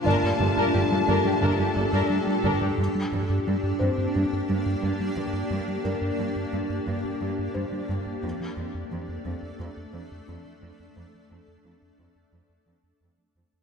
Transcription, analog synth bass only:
\new Staff \with { instrumentName = "Analog synth bass" } { \clef bass \time 4/4 \key g \minor \tempo 4 = 88 g,16 g,16 g,16 g,16 g,16 g16 g,16 g16 g,16 g16 g,16 g,16 g16 g16 g,16 g,16 | g,16 g16 g,16 g,16 g16 g,16 g,16 g,16 g,16 g,16 g16 g,16 g,16 g16 g,16 g,16 | g,16 g16 g,16 g,16 g16 g,16 g,16 g,16 g,16 g,16 g16 g,16 g,16 g16 g,16 g,16 | f,16 f16 f,16 f,16 f16 f,16 f,16 f,16 f,16 f,16 f16 f,16 f,16 f16 f,16 f,16 |
f,16 f16 f,16 f,16 f16 f,16 f,16 f,16 f,16 f,16 f16 f,16 f,16 f16 f,16 f,16 | }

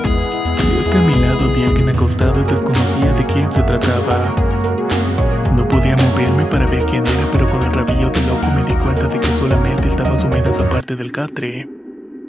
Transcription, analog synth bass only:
\new Staff \with { instrumentName = "Analog synth bass" } { \clef bass \time 4/4 \key fis \mixolydian \tempo 4 = 111 e,8 r16 e,16 e,8 e,8 e,8 b,,8 e,8 e,8 | fis,4 fis,8 ais,8 fis,8 fis,8 fis,8 fis,8 | fis,4 fis,8 ais,8 fis,8 fis,8 fis,8 fis,8 | dis,4 dis,8 fis,8 dis,8 dis,8 dis,8 dis,8 |
dis,4 dis,8 fis,8 dis,8 dis,8 dis,8 dis,8 | }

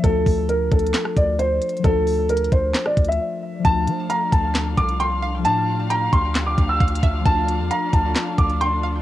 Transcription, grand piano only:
\new Staff \with { instrumentName = "Grand piano" } { \time 4/4 \key d \minor \tempo 4 = 133 a'4 bes'8 a'4 d''8 c''4 | a'4 bes'8 c''8. d''8 e''4~ e''16 | a''4 bes''8 a''4 d'''8 c'''4 | a''4 bes''8 c'''8. d'''8 e'''4~ e'''16 |
a''4 bes''8 a''4 d'''8 c'''4 | }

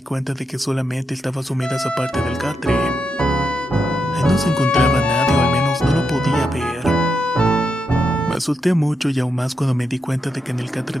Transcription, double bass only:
\new Staff \with { instrumentName = "Double bass" } { \clef bass \time 4/4 \key e \major \tempo 4 = 115 r1 | e,8 r8 b,,8 r8 cis,8 r8 gis,,8 r8 | fis,,8 r8 cis,8 r8 e,8 r8 b,,8 d,8 | e,8 r8 e,8 r8 a,,8 r8 e,,8 a,,8 | }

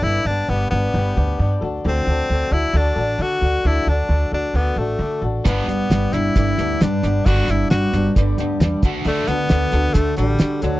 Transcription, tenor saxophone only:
\new Staff \with { instrumentName = "Tenor saxophone" } { \time 4/4 \key g \major \tempo 4 = 133 e'8 d'8 b8 b2 r8 | c'4. e'8 d'4 fis'4 | e'8 d'4 d'8 b8 a4 r8 | b4. e'4. d'4 |
fis'8 e'8 fis'4 r2 | a8 b4. a8 g4 fis8 | }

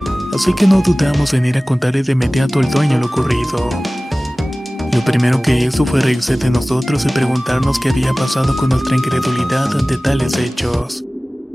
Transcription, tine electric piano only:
\new Staff \with { instrumentName = "Tine electric piano" } { \time 4/4 \key ees \major \tempo 4 = 111 <g bes c' f'>4 r8 <g bes c' f'>8 r2 | <g bes d' f'>4 r4. <g bes d' f'>8. r8. | <g bes d' g'>4 r4. <g bes d' f'>8. r16 <aes c' ees' f'>8~ | <aes c' ees' f'>4 r4. <aes c' ees' f'>8. r16 <aes c' ees' g'>8~ |
<aes c' ees' g'>4 r4. <aes c' ees' g'>8. r8. | }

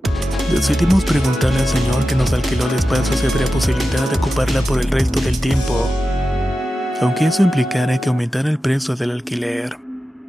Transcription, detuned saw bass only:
\new Staff \with { instrumentName = "Detuned saw bass" } { \clef bass \time 4/4 \key fis \minor \tempo 4 = 176 fis,,8. fis,,8. cis,8. fis,,8. fis,,16 r8. | fis,,8. fis,,8. cis,8. fis,,8. fis,,16 r8. | a,,8. a,,8. e,,8. a,,8. a,,16 r8. | a,,8. a,,8. e,,8. a,,8. e,,8. r16 |
fis,,2. r4 | r1 | }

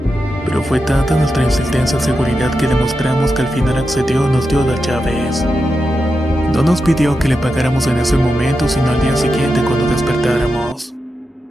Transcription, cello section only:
\new Staff \with { instrumentName = "Cello section" } { \time 5/4 \key d \phrygian \tempo 4 = 84 d'4 g'4 f'4 a'2 | g'4. f'8 ees'2. | f'2 g'4 f'2 | }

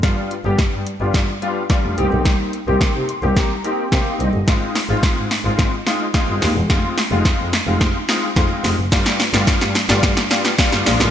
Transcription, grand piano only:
\new Staff \with { instrumentName = "Grand piano" } { \time 4/4 \key g \phrygian \tempo 4 = 108 << { r1 | r4. c'''8 bes''8 g''8 f''8 ees''8 | r1 | r1 |
r1 | } \\ { <g b d' f'>8 r16 <g b d' g'>8. r16 <g b d' f'>8 r16 <g b d' f'>16 r16 <g b d' f'>8 <bes c' ees' g'>8~ | <bes c' ees' g'>8 r16 <bes c' ees' g'>8. r16 <bes c' ees' g'>8 r16 <bes c' ees' g'>16 r16 <bes c' ees' g'>8. r16 | <aes c' ees' f'>8 r16 <aes c' ees' f'>8. r16 <aes c' ees' f'>8 r16 <aes c' ees' f'>16 r16 <aes c' ees' f'>8. r16 | <aes c' ees' f'>8 r16 <aes c' ees' f'>8. r16 <aes c' ees' f'>8 r16 <aes c' ees' f'>16 r16 <aes c' ees' f'>8. r16 |
<g b d' f'>8 r16 <g b d' f'>8. r16 <g b d' f'>8 r16 <g b d' f'>16 r16 <g b d' f'>8 <aes bes d' f'>8 | } >> }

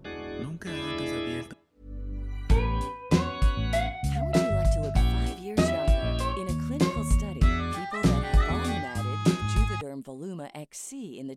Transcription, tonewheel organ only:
\new Staff \with { instrumentName = "Tonewheel organ" } { \time 4/4 \key e \mixolydian \tempo 4 = 98 <e, gis d' fis'>8 r8 <e, gis d' e'>4 r2 | <b cis' g'>8 r8 <b cis' fis'>4 r2 | <cis' e' g'>8 r8 <cis' e' g'>4 r2 | <gis d' fis'>8 r8 <gis d' fis'>4 r2 | }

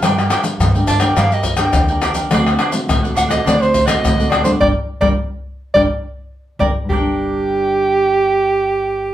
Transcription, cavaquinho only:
\new Staff \with { instrumentName = "Cavaquinho" } { \time 4/4 \key g \minor \tempo 4 = 105 <d' bes' d'' g''>16 <bes' d'' g''>16 <d' bes' d'' g''>16 r8 <bes' d'' g''>16 <d' bes' d'' g''>16 <bes' d'' g''>16 <d' bes' d'' g''>16 <bes' d'' g''>16 r16 <bes' d'' g''>8 <bes' d'' g''>16 <d' bes' d'' g''>16 <bes' d'' g''>16 | <d' c'' d'' fis''>16 <c'' d'' fis''>16 <d' c'' d'' fis''>16 r8 <c'' d'' fis''>16 <d' c'' d'' fis''>16 <c'' d'' fis''>16 <d' c'' d'' fis''>16 <c'' d'' fis''>16 r16 <c'' d'' fis''>8 <c'' d'' fis''>16 <d' c'' d'' fis''>16 <c'' d'' fis''>16 | <bes' d'' g''>16 r8 <bes' d'' g''>16 r4 <bes' d'' g''>16 r4 r16 <bes' d'' g''>16 r16 | <d' bes' d'' g''>1 | }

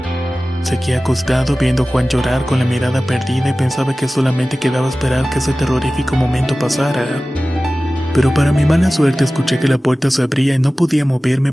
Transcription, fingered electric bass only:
\new Staff \with { instrumentName = "Fingered electric bass" } { \clef bass \time 4/4 \key d \dorian \tempo 4 = 98 f,8 f,4. c,2 | g,8 g,4. r2 | d,2 d,8 d4. | e,2 e,8 e4. | }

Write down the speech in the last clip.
Seguía acostado viendo a Juan llorar con la mirada perdida y pensaba que solamente quedaba esperar que ese terrorífico momento pasara. Pero para mi mala suerte escuché que la puerta se abría y no podía moverme